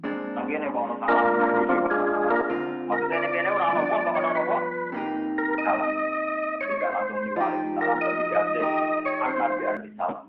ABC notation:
X:1
M:4/4
L:1/8
Q:"Swing" 1/4=98
K:Bbmix
V:1 name="Tonewheel organ"
z3 [B,DFB]2 [F,CDF] [A,DFA] [B,DFB] | z B d3 _d =B2 | z B e3 _d c2 | z B e3 _d c2 |]
V:2 name="Hollow-body jazz guitar"
[B,,A,CD]8 | [D,CF]4 [G,,F,=B,D]4 | [C,B,EG]8 | [F,EG]4 [=A,EG]4 |]